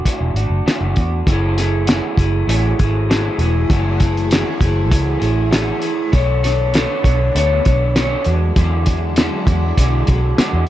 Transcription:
0.06 clean electric guitar E3 A3 D4 F#4, kick, closed hi-hat
0.21 fingered electric bass E1
0.34 fingered electric bass G#1, clean electric guitar D4 F#4, closed hi-hat
0.39 clean electric guitar A3
0.50 fingered electric bass F#1
0.66 clean electric guitar E3 A3 D4 F#4, snare, closed hi-hat
0.81 fingered electric bass F#1
0.96 fingered electric bass E2, clean electric guitar A3 D4 F#4, kick, closed hi-hat
1.26 fingered electric bass F#1, string machine E3 A3 F#4 G#4, clean electric guitar F#3 A3 E4 G#4, kick, closed hi-hat
1.58 clean electric guitar A3 E4 G#4, snare, closed hi-hat
1.87 clean electric guitar F#3 A3 E4 G#4, snare, closed hi-hat
2.17 fingered electric bass F#1, clean electric guitar A3 E4 G#4, kick, closed hi-hat
2.47 fingered electric bass A1, clean electric guitar F#3 A3 E4 G#4, closed hi-hat
2.79 fingered electric bass G#1, clean electric guitar A3 E4 G#4, kick, closed hi-hat
3.09 clean electric guitar F#3 A3 E4 G#4, snare, closed hi-hat
3.38 fingered electric bass E1, clean electric guitar E4 G#4, closed hi-hat
3.43 clean electric guitar A3
3.70 fingered electric bass F#1, clean electric guitar F#3 A3 E4 G#4, kick, closed hi-hat
4.00 clean electric guitar A3 E4 G#4, kick, closed hi-hat
4.17 closed hi-hat
4.31 clean electric guitar F#3 A3 E4 G#4, snare, closed hi-hat
4.61 fingered electric bass F#1, clean electric guitar A3 E4 G#4, kick, closed hi-hat
4.90 fingered electric bass C#2, clean electric guitar F#3 A3 E4 G#4, kick, closed hi-hat
5.20 fingered electric bass A1, clean electric guitar A3 E4 G#4, closed hi-hat
5.50 clean electric guitar F#3 A3 E4 G#4, snare, closed hi-hat
5.81 clean electric guitar A3 E4 G#4, closed hi-hat
6.12 fingered electric bass B1, string machine D3 A3 B3 D4, clean electric guitar B3 D4 A4 C#5, kick, closed hi-hat
6.43 clean electric guitar D4 A4 C#5, snare, closed hi-hat
6.74 clean electric guitar B3 D4 A4 C#5, snare, closed hi-hat
7.03 fingered electric bass B1, clean electric guitar D4 A4 C#5, kick, closed hi-hat
7.35 fingered electric bass D2, clean electric guitar B3 D4 A4 C#5, closed hi-hat
7.65 fingered electric bass B1, clean electric guitar D4 A4 C#5, kick, closed hi-hat
7.96 clean electric guitar B3 D4 A4 C#5, snare, closed hi-hat
8.24 fingered electric bass E2, string machine D3 F#3 G#3 E4, clean electric guitar D4 F#4, closed hi-hat
8.29 clean electric guitar G#3
8.56 fingered electric bass E2, clean electric guitar E3 G#3 D4 F#4, kick, closed hi-hat
8.86 clean electric guitar G#3 D4 F#4, kick, closed hi-hat
9.16 clean electric guitar E3 G#3 D4, snare, closed hi-hat
9.20 clean electric guitar F#4
9.47 fingered electric bass E2, clean electric guitar G#3 D4 F#4, kick, closed hi-hat
9.78 fingered electric bass B1, clean electric guitar E3 G#3 D4 F#4, kick, closed hi-hat
10.07 fingered electric bass B1, clean electric guitar D4 F#4, kick, closed hi-hat
10.11 clean electric guitar G#3
10.37 clean electric guitar E3 G#3 D4 F#4, muted fingered electric bass stroke, snare, closed hi-hat
10.53 fingered electric bass E2

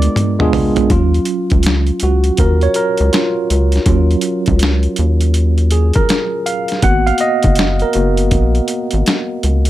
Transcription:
Already playing: tine electric piano G#3 B3 D4 F4 A#4, flugelhorn D5
0.02 closed hi-hat
0.16 closed hi-hat, mid tom
0.39 tine electric piano G#3 B3 D4 F4 G#4, mid tom
0.53 floor tom, open hi-hat
0.76 closed hi-hat, floor tom
0.90 analog synth bass D#2, tine electric piano F#3 C#4 F4, kick, closed hi-hat
1.14 closed hi-hat
1.25 closed hi-hat
1.50 analog synth bass C#2, kick, closed hi-hat
1.63 snare, closed hi-hat
1.87 closed hi-hat
2.00 analog synth bass C#2, tine electric piano F#4, closed hi-hat
2.24 closed hi-hat
2.37 analog synth bass D#2, tine electric piano A#4, kick, closed hi-hat
2.61 tine electric piano C#5, closed hi-hat
2.74 tine electric piano A#4, closed hi-hat
2.97 analog synth bass C#2, closed hi-hat
3.13 tine electric piano F4, snare, closed hi-hat
3.50 analog synth bass C#2, closed hi-hat
3.72 snare, closed hi-hat
3.86 analog synth bass D#2, tine electric piano F#3 C#4 F4, kick, closed hi-hat
4.11 closed hi-hat
4.21 closed hi-hat
4.46 analog synth bass C#2, kick, closed hi-hat
4.59 snare, closed hi-hat
4.83 closed hi-hat
4.96 analog synth bass D#2, closed hi-hat
5.21 closed hi-hat
5.34 closed hi-hat
5.58 closed hi-hat
5.71 tine electric piano G#4, closed hi-hat
5.93 tine electric piano A#4, kick, closed hi-hat
6.09 snare, closed hi-hat
6.46 tine electric piano F5, closed hi-hat
6.68 snare, closed hi-hat
6.82 analog synth bass G#1, tine electric piano A#3 B3 F#4 F#5, kick, closed hi-hat
7.07 tine electric piano F5, closed hi-hat
7.18 tine electric piano D#5, closed hi-hat
7.43 analog synth bass F#1, kick, closed hi-hat
7.55 snare, closed hi-hat
7.79 tine electric piano A#4, closed hi-hat
7.93 analog synth bass F#1, tine electric piano A#3 B3 F#4, closed hi-hat
8.17 closed hi-hat
8.31 analog synth bass A#1, kick, closed hi-hat
8.55 closed hi-hat
8.68 closed hi-hat
8.91 analog synth bass G#1, closed hi-hat
9.06 snare, closed hi-hat
9.43 analog synth bass C#2, closed hi-hat
9.65 closed hi-hat

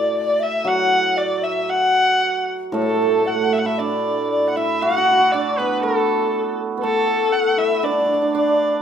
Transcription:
Already playing: hammered dulcimer A2, xiao D5, erhu D5
0.13 xiao D5
0.17 erhu D5
0.40 xiao E5, erhu E5
0.65 hammered dulcimer F#3, xiao F#5, erhu F#5
1.17 xiao D5, erhu D5
1.43 xiao E5, erhu E5
1.69 xiao F#5, erhu F#5
2.72 hammered dulcimer A2 A3, xiao A4, erhu A4
2.82 hammered dulcimer A3
2.89 hammered dulcimer A3
2.95 hammered dulcimer A3
3.02 hammered dulcimer A3
3.12 hammered dulcimer A3
3.21 hammered dulcimer A3
3.26 hammered dulcimer A3, xiao F#5, erhu F#5
3.35 hammered dulcimer A3
3.41 hammered dulcimer A3
3.49 hammered dulcimer A3, xiao E5, erhu E5
3.58 erhu F#5
3.65 hammered dulcimer E4, xiao E5, erhu E5
3.78 hammered dulcimer D4, xiao D5, erhu D5
4.30 xiao D5, erhu D5
4.49 erhu F#5
4.56 hammered dulcimer E4, erhu E5, xiao E5
4.81 hammered dulcimer F#4, erhu F#5, xiao F#5
4.90 hammered dulcimer F#4
4.98 hammered dulcimer F#4
5.05 hammered dulcimer F#4
5.12 hammered dulcimer F#4
5.19 hammered dulcimer F#4
5.32 hammered dulcimer D4, erhu D5, xiao D5
5.58 hammered dulcimer B3, erhu B4, xiao B4
5.78 xiao B4
5.83 hammered dulcimer A3, erhu A4, xiao A4
6.77 hammered dulcimer B3, xiao B4
6.83 hammered dulcimer A3, erhu A4, xiao A4
7.32 erhu F#5
7.58 hammered dulcimer E4, erhu E5
7.83 hammered dulcimer D4, erhu D5, xiao D5
7.91 hammered dulcimer D4
8.00 hammered dulcimer D4
8.06 hammered dulcimer D4
8.14 hammered dulcimer D4
8.22 hammered dulcimer D4
8.35 hammered dulcimer D4, erhu D5, xiao D5

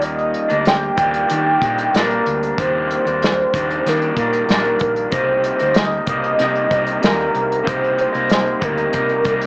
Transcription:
Already playing: fingered electric bass D#2, clean electric guitar D#3 G3 A#3
0.02 soft synth lead D#5, closed hi-hat
0.19 closed hi-hat
0.34 closed hi-hat
0.48 fingered electric bass D2, clean electric guitar G3 A#3 D4, closed hi-hat
0.65 soft synth lead G5, snare, closed hi-hat
0.96 fingered electric bass D#2, clean electric guitar D#3 G3 A#3 D4, soft synth lead G5, kick, closed hi-hat
1.14 closed hi-hat
1.28 clean electric guitar D#3 G3 A#3 D4, fingered electric bass D#3, closed hi-hat
1.62 fingered electric bass A#2, clean electric guitar D#3 G3 A#3 D4, kick, closed hi-hat
1.78 closed hi-hat
1.94 fingered electric bass A#1, clean electric guitar G3 A#3 D4, soft synth lead A#4, snare, closed hi-hat
2.10 closed hi-hat
2.26 fingered electric bass D2, closed hi-hat
2.43 closed hi-hat
2.58 fingered electric bass D#2, clean electric guitar D#3 G3 A#3 D4, soft synth lead C5, kick, closed hi-hat
2.91 closed hi-hat
3.05 fingered electric bass D#2, clean electric guitar G3 A#3 D4, closed hi-hat
3.22 snare, closed hi-hat
3.53 fingered electric bass D#2, clean electric guitar D#3 G3 A#3 D4, kick, closed hi-hat
3.70 closed hi-hat
3.85 clean electric guitar D#3 G3 A#3 D4, fingered electric bass D#3, soft synth lead A#4, snare, closed hi-hat
4.02 closed hi-hat
4.16 fingered electric bass A#2, clean electric guitar D#3 G3 A#3 D4, kick, closed hi-hat
4.33 closed hi-hat
4.47 fingered electric bass A#1, clean electric guitar D#3 G3 A#3 D4, soft synth lead A#4, snare, closed hi-hat
4.64 closed hi-hat
4.79 fingered electric bass A#1, soft synth lead A#4, kick, closed hi-hat
4.96 closed hi-hat
5.10 fingered electric bass C2, clean electric guitar C3 G3 A#3 D#4, soft synth lead C5, kick, closed hi-hat
5.44 closed hi-hat
5.58 fingered electric bass D2, clean electric guitar G3 A#3 D#4, closed hi-hat
5.74 soft synth lead D#5, snare, closed hi-hat
6.06 fingered electric bass C2, clean electric guitar C3 G3 A#3 D#4, soft synth lead D#5, kick, closed hi-hat
6.24 closed hi-hat
6.38 clean electric guitar C3 G3 A#3 D#4, fingered electric bass C3, snare, closed hi-hat
6.55 closed hi-hat
6.70 fingered electric bass C2, clean electric guitar C3 G3 A#3 D#4, kick, closed hi-hat
6.87 closed hi-hat
7.01 fingered electric bass D#2, clean electric guitar C3 G3 A#3 D#4, soft synth lead A#4, snare, closed hi-hat
7.20 closed hi-hat
7.35 fingered electric bass C2, closed hi-hat
7.52 closed hi-hat
7.64 fingered electric bass C2, clean electric guitar C3 G3 A#3 D#4, kick, closed hi-hat
7.69 soft synth lead C5
7.84 closed hi-hat
7.98 soft synth lead C5, closed hi-hat
8.12 fingered electric bass C2, clean electric guitar G3 A#3 D#4, closed hi-hat
8.30 soft synth lead C5, snare, closed hi-hat
8.60 fingered electric bass D2, clean electric guitar C3 G3 A#3 D#4, kick, closed hi-hat
8.64 soft synth lead A#4
8.78 closed hi-hat
8.92 clean electric guitar C3 G3 A#3 D#4, fingered electric bass C3, kick, closed hi-hat
9.09 closed hi-hat
9.24 fingered electric bass C2, clean electric guitar C3 G3 A#3 D#4, kick, closed hi-hat
9.42 closed hi-hat

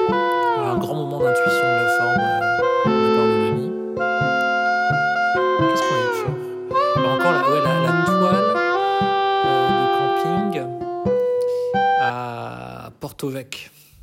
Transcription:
Already playing: steel-string acoustic guitar C4
0.08 steel-string acoustic guitar G3 F4, harmonica B4
0.77 steel-string acoustic guitar G3
1.20 steel-string acoustic guitar B4
1.27 harmonica F5
1.46 steel-string acoustic guitar G3 F4
2.15 steel-string acoustic guitar G3, harmonica G5
2.41 harmonica F5
2.59 steel-string acoustic guitar B4, harmonica C5
2.84 steel-string acoustic guitar D3 A3 C4 F#4, harmonica A4
3.52 steel-string acoustic guitar D3
3.97 steel-string acoustic guitar C5, harmonica F5
4.21 steel-string acoustic guitar D3 C4
4.90 steel-string acoustic guitar D3, harmonica F5
5.15 harmonica F5
5.35 steel-string acoustic guitar F#4, harmonica C5
5.59 steel-string acoustic guitar D3 E4, harmonica C5
5.82 steel-string acoustic guitar F#4
6.27 steel-string acoustic guitar D3
6.71 steel-string acoustic guitar C5
6.75 harmonica D5
6.95 steel-string acoustic guitar D3 C4, harmonica C5
7.19 harmonica F4
7.42 harmonica D5
7.65 steel-string acoustic guitar E3, harmonica C5
7.87 harmonica F4
8.07 steel-string acoustic guitar F#3, harmonica D5
8.32 steel-string acoustic guitar G3 B4, harmonica D5
8.55 harmonica F4
8.76 harmonica G4
9.01 steel-string acoustic guitar G3
9.44 steel-string acoustic guitar F4
9.69 steel-string acoustic guitar G3 F4
10.37 steel-string acoustic guitar G3
10.81 steel-string acoustic guitar F4
11.05 steel-string acoustic guitar G3 B4
11.74 steel-string acoustic guitar G3, harmonica G5

